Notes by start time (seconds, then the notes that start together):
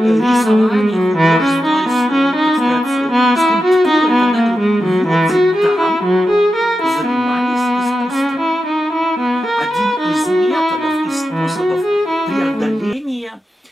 0.00 A3
0.22 B3
0.46 A3
0.70 G#3
0.94 F#3
1.17 E3
1.42 C#4
1.65 D#4
1.89 B3
2.12 C#4
2.36 D#4
2.60 B3
2.86 C#4
3.12 B3
3.38 E4
3.64 F#4
3.87 D#4
4.11 B3
4.36 A#3
4.59 G#3
4.84 F#3
5.07 E3
5.32 F#4
5.56 G#4
5.79 E4
6.03 F#3
6.29 G#4
6.55 A#4
6.82 E4
7.06 B3
8.13 C#4
8.40 E4
8.66 D#4
8.93 E4
9.19 B3
9.46 A#4
9.73 B4
10.00 D#4
10.26 F#4
10.53 E4
10.81 D#4
11.08 C#4
11.33 E3
11.59 F#4
11.85 G#4
12.08 E4
12.32 C#4
12.56 A3
12.81 G#3